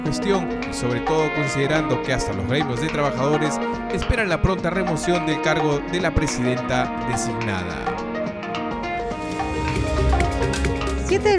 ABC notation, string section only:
X:1
M:4/4
L:1/8
Q:"Swing 16ths" 1/4=106
K:Ebm
V:1 name="String section"
[A,DB]8 | [C,EB]8 | [E,G,FB]8- | [E,G,FB]8 |
[A,D]8 |]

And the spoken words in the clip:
gestión y sobre todo considerando que hasta los gremios de trabajadores esperan la pronta remoción del cargo de la presidenta designada. 7 de